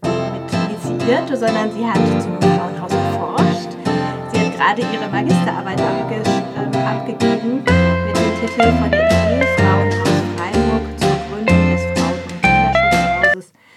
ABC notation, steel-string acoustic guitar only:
X:1
M:4/4
L:1/8
Q:"Swing" 1/4=126
K:F
V:1 name="Steel-string acoustic guitar"
[F,CEA] z [F,CEA] z [F,CEA] z [F,CEA] z | [G,,D,F,B,DG] z [G,,D,F,B,DG] z [G,,D,F,B,DG] z [G,,D,F,B,DG] z | [F,CDA] z [F,CDA] z [F,CDA] z [F,CDA] z | [C,G,B,EG] z [C,G,B,EG] z [C,G,B,EG] z [C,G,B,EG] z |
[F,CEA] z [F,CEA] z [F,CEA] z [F,CEA] z | [D,F,B,DG] z [D,F,B,DG] z [D,F,B,DG] z [D,F,B,DG] z | [F,CDA] z [F,CDA] z [F,CDA] z [F,CDA] z |]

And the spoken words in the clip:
mit initiiert, sondern sie hat zum Frauenhaus geforscht. Sie hat gerade ihre Magisterarbeit ähm, abgegeben mit dem Titel Von der Idee Frauenhaus Freiburg zur Gründung des Frauen- und Kinderschutzhauses